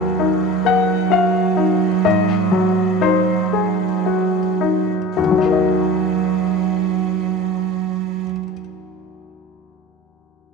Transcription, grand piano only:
0, 0, Header, 1, 2, 480
1, 0, Start_track
1, 0, Key_signature, -6, "minor"
1, 0, Tempo, 923077
1, 1067, Time_signature, 3, 2, 24, 8
1, 1067, Tempo, 972447
1, 1547, Tempo, 1041667
1, 2027, Tempo, 1125704
1, 4786, End_track
2, 0, Start_track
2, 0, Title_t, "Grand piano"
2, 0, Program_c, 0, 0
2, 0, Control_c, 0, 64, 127
2, 0, Note_on_c, 0, 39, 42
2, 0, Note_on_c, 0, 54, 33
2, 0, Note_on_c, 0, 70, 50
2, 101, Note_on_c, 0, 63, 32
2, 248, Note_off_c, 0, 54, 0
2, 323, Note_off_c, 0, 70, 0
2, 338, Note_on_c, 0, 70, 30
2, 345, Note_on_c, 0, 78, 55
2, 483, Note_off_c, 0, 63, 0
2, 565, Note_off_c, 0, 78, 0
2, 573, Note_on_c, 0, 66, 32
2, 580, Note_on_c, 0, 77, 56
2, 723, Note_off_c, 0, 70, 0
2, 815, Note_on_c, 0, 63, 33
2, 965, Note_off_c, 0, 66, 0
2, 1044, Note_off_c, 0, 39, 0
2, 1046, Note_off_c, 0, 77, 0
2, 1063, Note_off_c, 0, 63, 0
2, 1065, Note_on_c, 0, 44, 45
2, 1065, Note_on_c, 0, 75, 53
2, 1076, Control_c, 0, 64, 0
2, 1172, Control_c, 0, 64, 127
2, 1296, Note_on_c, 0, 54, 39
2, 1527, Note_off_c, 0, 75, 0
2, 1541, Note_on_c, 0, 63, 39
2, 1545, Note_on_c, 0, 72, 51
2, 1684, Note_off_c, 0, 54, 0
2, 1780, Note_on_c, 0, 68, 38
2, 1926, Note_off_c, 0, 63, 0
2, 2025, Note_on_c, 0, 66, 30
2, 2166, Note_off_c, 0, 68, 0
2, 2258, Note_on_c, 0, 63, 29
2, 2407, Note_off_c, 0, 66, 0
2, 2484, Note_off_c, 0, 72, 0
2, 2485, Note_off_c, 0, 44, 0
2, 2497, Note_on_c, 0, 66, 34
2, 2498, Note_on_c, 0, 39, 30
2, 2500, Note_off_c, 0, 63, 0
2, 2511, Control_c, 0, 64, 0
2, 2528, Note_on_c, 0, 51, 28
2, 2557, Note_on_c, 0, 54, 28
2, 2586, Note_on_c, 0, 63, 29
2, 2592, Control_c, 0, 64, 127
2, 2619, Note_on_c, 0, 70, 29
2, 2648, Note_on_c, 0, 75, 30
2, 3804, Note_off_c, 0, 39, 0
2, 3804, Note_off_c, 0, 66, 0
2, 3835, Note_off_c, 0, 51, 0
2, 3864, Note_off_c, 0, 54, 0
2, 3893, Note_off_c, 0, 63, 0
2, 3926, Note_off_c, 0, 70, 0
2, 3955, Note_off_c, 0, 75, 0
2, 4786, End_track
0, 0, End_of_file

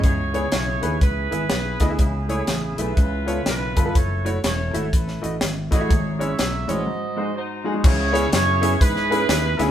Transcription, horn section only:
0, 0, Header, 1, 2, 480
1, 0, Start_track
1, 0, Key_signature, 4, "minor"
1, 0, Tempo, 489396
1, 30, Time_signature, 4, 2, 24, 8
1, 5791, Tempo, 483871
1, 9564, End_track
2, 0, Start_track
2, 0, Title_t, "Horn section"
2, 0, Program_c, 0, 61
2, 31, Note_on_c, 0, 73, 94
2, 37, Note_on_c, 0, 68, 69
2, 39, Note_on_c, 0, 64, 68
2, 478, Note_off_c, 0, 73, 0
2, 502, Note_off_c, 0, 64, 0
2, 507, Note_off_c, 0, 68, 0
2, 513, Note_on_c, 0, 73, 91
2, 514, Note_on_c, 0, 64, 70
2, 519, Note_on_c, 0, 68, 64
2, 958, Note_off_c, 0, 73, 0
2, 988, Note_off_c, 0, 64, 0
2, 995, Note_off_c, 0, 68, 0
2, 997, Note_on_c, 0, 71, 97
2, 1000, Note_on_c, 0, 64, 71
2, 1006, Note_on_c, 0, 68, 68
2, 1762, Note_off_c, 0, 68, 0
2, 1764, Note_off_c, 0, 64, 0
2, 1772, Note_off_c, 0, 71, 0
2, 1774, Note_on_c, 0, 68, 86
2, 1776, Note_on_c, 0, 64, 56
2, 2239, Note_off_c, 0, 68, 0
2, 2240, Note_off_c, 0, 64, 0
2, 2251, Note_on_c, 0, 64, 58
2, 2251, Note_on_c, 0, 68, 78
2, 2697, Note_off_c, 0, 68, 0
2, 2734, Note_off_c, 0, 64, 0
2, 2739, Note_on_c, 0, 71, 89
2, 2743, Note_on_c, 0, 65, 68
2, 2746, Note_on_c, 0, 64, 70
2, 3389, Note_off_c, 0, 64, 0
2, 3390, Note_off_c, 0, 71, 0
2, 3393, Note_off_c, 0, 65, 0
2, 3400, Note_on_c, 0, 64, 59
2, 3402, Note_on_c, 0, 71, 87
2, 3404, Note_on_c, 0, 65, 59
2, 3844, Note_off_c, 0, 64, 0
2, 3845, Note_off_c, 0, 71, 0
2, 3846, Note_off_c, 0, 65, 0
2, 3878, Note_on_c, 0, 64, 62
2, 3879, Note_on_c, 0, 69, 64
2, 3879, Note_on_c, 0, 73, 85
2, 4218, Note_off_c, 0, 73, 0
2, 4219, Note_off_c, 0, 64, 0
2, 4219, Note_off_c, 0, 69, 0
2, 4360, Note_on_c, 0, 64, 64
2, 4361, Note_on_c, 0, 69, 67
2, 4364, Note_on_c, 0, 73, 94
2, 4805, Note_off_c, 0, 73, 0
2, 4832, Note_off_c, 0, 64, 0
2, 4844, Note_on_c, 0, 64, 60
2, 4846, Note_on_c, 0, 71, 78
2, 5277, Note_off_c, 0, 69, 0
2, 5298, Note_off_c, 0, 71, 0
2, 5607, Note_off_c, 0, 64, 0
2, 5617, Note_on_c, 0, 68, 66
2, 5618, Note_on_c, 0, 73, 88
2, 5619, Note_on_c, 0, 64, 66
2, 6061, Note_off_c, 0, 73, 0
2, 6086, Note_off_c, 0, 68, 0
2, 6094, Note_on_c, 0, 73, 73
2, 6097, Note_on_c, 0, 76, 100
2, 6098, Note_on_c, 0, 68, 68
2, 6538, Note_off_c, 0, 64, 0
2, 6576, Note_off_c, 0, 76, 0
2, 6578, Note_on_c, 0, 72, 69
2, 6579, Note_on_c, 0, 75, 102
2, 6582, Note_on_c, 0, 66, 75
2, 6719, Note_off_c, 0, 73, 0
2, 6720, Note_off_c, 0, 68, 0
2, 7222, Note_off_c, 0, 72, 0
2, 7228, Note_off_c, 0, 66, 0
2, 7234, Note_on_c, 0, 72, 84
2, 7240, Note_on_c, 0, 63, 43
2, 7240, Note_on_c, 0, 66, 51
2, 7241, Note_off_c, 0, 75, 0
2, 7242, Note_off_c, 0, 72, 0
2, 7242, Note_on_c, 0, 72, 82
2, 7243, Note_off_c, 0, 63, 0
2, 7243, Note_on_c, 0, 63, 62
2, 7686, Note_off_c, 0, 66, 0
2, 7687, Note_off_c, 0, 63, 0
2, 7720, Note_off_c, 0, 72, 0
2, 7720, Note_on_c, 0, 73, 118
2, 7725, Note_on_c, 0, 68, 89
2, 7728, Note_on_c, 0, 64, 84
2, 8175, Note_off_c, 0, 73, 0
2, 8187, Note_off_c, 0, 64, 0
2, 8187, Note_on_c, 0, 73, 115
2, 8188, Note_off_c, 0, 68, 0
2, 8199, Note_on_c, 0, 64, 87
2, 8199, Note_on_c, 0, 68, 81
2, 8637, Note_off_c, 0, 73, 0
2, 8664, Note_off_c, 0, 68, 0
2, 8665, Note_off_c, 0, 64, 0
2, 8667, Note_on_c, 0, 71, 117
2, 8676, Note_on_c, 0, 68, 83
2, 8677, Note_on_c, 0, 64, 86
2, 9428, Note_off_c, 0, 68, 0
2, 9440, Note_on_c, 0, 68, 94
2, 9445, Note_off_c, 0, 71, 0
2, 9564, Note_off_c, 0, 64, 0
2, 9564, Note_off_c, 0, 68, 0
2, 9564, End_track
0, 0, End_of_file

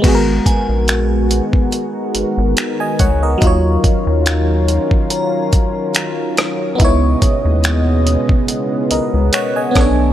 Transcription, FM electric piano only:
0, 0, Header, 1, 2, 480
1, 0, Start_track
1, 0, Key_signature, 5, "minor"
1, 0, Tempo, 845070
1, 22, Time_signature, 4, 2, 24, 8
1, 5752, End_track
2, 0, Start_track
2, 0, Title_t, "FM electric piano"
2, 0, Program_c, 0, 5
2, 0, Control_c, 0, 64, 127
2, 0, Note_on_c, 0, 56, 75
2, 11, Note_on_c, 0, 59, 71
2, 29, Note_on_c, 0, 66, 69
2, 30, Control_c, 0, 64, 0
2, 46, Note_on_c, 0, 68, 71
2, 74, Note_off_c, 0, 68, 0
2, 83, Note_on_c, 0, 70, 87
2, 118, Control_c, 0, 64, 127
2, 1470, Note_off_c, 0, 70, 0
2, 1591, Note_on_c, 0, 80, 64
2, 1595, Note_on_c, 0, 75, 53
2, 1696, Note_off_c, 0, 80, 0
2, 1698, Note_off_c, 0, 75, 0
2, 1702, Note_on_c, 0, 78, 66
2, 1706, Note_on_c, 0, 73, 55
2, 1825, Note_off_c, 0, 78, 0
2, 1827, Note_off_c, 0, 73, 0
2, 1833, Note_on_c, 0, 75, 63
2, 1836, Note_on_c, 0, 70, 55
2, 1905, Note_off_c, 0, 56, 0
2, 1914, Note_off_c, 0, 59, 0
2, 1919, Note_on_c, 0, 54, 77
2, 1923, Note_off_c, 0, 66, 0
2, 1936, Note_on_c, 0, 63, 71
2, 1950, Control_c, 0, 64, 0
2, 1953, Note_on_c, 0, 65, 75
2, 1970, Note_on_c, 0, 73, 88
2, 2052, Control_c, 0, 64, 127
2, 2060, Note_off_c, 0, 75, 0
2, 2062, Note_off_c, 0, 70, 0
2, 3827, Note_off_c, 0, 54, 0
2, 3836, Note_off_c, 0, 63, 0
2, 3836, Note_on_c, 0, 59, 79
2, 3845, Note_off_c, 0, 65, 0
2, 3853, Note_off_c, 0, 73, 0
2, 3853, Note_on_c, 0, 63, 74
2, 3868, Control_c, 0, 64, 0
2, 3870, Note_on_c, 0, 64, 75
2, 3888, Note_on_c, 0, 73, 92
2, 3981, Control_c, 0, 64, 127
2, 5052, Note_off_c, 0, 73, 0
2, 5061, Note_on_c, 0, 75, 61
2, 5065, Note_on_c, 0, 70, 55
2, 5290, Note_off_c, 0, 75, 0
2, 5291, Note_off_c, 0, 70, 0
2, 5301, Note_on_c, 0, 78, 74
2, 5304, Note_on_c, 0, 73, 60
2, 5425, Note_off_c, 0, 78, 0
2, 5426, Note_off_c, 0, 73, 0
2, 5431, Note_on_c, 0, 80, 63
2, 5434, Note_on_c, 0, 75, 55
2, 5506, Note_off_c, 0, 59, 0
2, 5515, Note_off_c, 0, 63, 0
2, 5516, Note_on_c, 0, 59, 77
2, 5523, Note_off_c, 0, 64, 0
2, 5534, Note_on_c, 0, 61, 58
2, 5548, Control_c, 0, 64, 0
2, 5551, Note_on_c, 0, 69, 69
2, 5569, Note_on_c, 0, 73, 83
2, 5571, Note_on_c, 0, 62, 69
2, 5578, Note_off_c, 0, 61, 0
2, 5652, Control_c, 0, 64, 127
2, 5659, Note_off_c, 0, 80, 0
2, 5661, Note_off_c, 0, 75, 0
2, 5752, Note_off_c, 0, 59, 0
2, 5752, Note_off_c, 0, 62, 0
2, 5752, Note_off_c, 0, 69, 0
2, 5752, Note_off_c, 0, 73, 0
2, 5752, End_track
0, 0, End_of_file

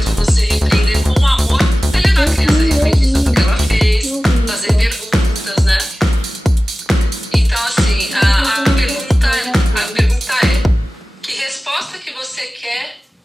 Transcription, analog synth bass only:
0, 0, Header, 1, 2, 480
1, 0, Start_track
1, 0, Tempo, 441176
1, 307, Time_signature, 4, 2, 24, 8
1, 14132, End_track
2, 0, Start_track
2, 0, Title_t, "Analog synth bass"
2, 0, Program_c, 0, 38
2, 67, Note_on_c, 0, 33, 91
2, 155, Note_off_c, 0, 33, 0
2, 187, Note_on_c, 0, 28, 83
2, 275, Note_off_c, 0, 28, 0
2, 547, Note_on_c, 0, 38, 95
2, 635, Note_off_c, 0, 38, 0
2, 668, Note_on_c, 0, 38, 79
2, 755, Note_off_c, 0, 38, 0
2, 1027, Note_on_c, 0, 38, 94
2, 1115, Note_off_c, 0, 38, 0
2, 1147, Note_on_c, 0, 38, 79
2, 1235, Note_off_c, 0, 38, 0
2, 1507, Note_on_c, 0, 38, 96
2, 1595, Note_off_c, 0, 38, 0
2, 1627, Note_on_c, 0, 38, 84
2, 1715, Note_off_c, 0, 38, 0
2, 1987, Note_on_c, 0, 38, 91
2, 2075, Note_off_c, 0, 38, 0
2, 2106, Note_on_c, 0, 33, 77
2, 2194, Note_off_c, 0, 33, 0
2, 2466, Note_on_c, 0, 38, 98
2, 2554, Note_off_c, 0, 38, 0
2, 2586, Note_on_c, 0, 38, 80
2, 2674, Note_off_c, 0, 38, 0
2, 2947, Note_on_c, 0, 38, 98
2, 3035, Note_off_c, 0, 38, 0
2, 3067, Note_on_c, 0, 38, 81
2, 3155, Note_off_c, 0, 38, 0
2, 3427, Note_on_c, 0, 38, 96
2, 3515, Note_off_c, 0, 38, 0
2, 3547, Note_on_c, 0, 38, 78
2, 3635, Note_off_c, 0, 38, 0
2, 3907, Note_on_c, 0, 38, 92
2, 3995, Note_off_c, 0, 38, 0
2, 4027, Note_on_c, 0, 33, 81
2, 4115, Note_off_c, 0, 33, 0
2, 11586, Note_on_c, 0, 33, 92
2, 11810, Note_off_c, 0, 33, 0
2, 14132, End_track
0, 0, End_of_file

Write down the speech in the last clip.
de você repreender com amor é levar a criança a refletir sobre o que ela fez, fazer perguntas, né? Então, assim, a, a, pergunta, a pergunta é: que resposta que você quer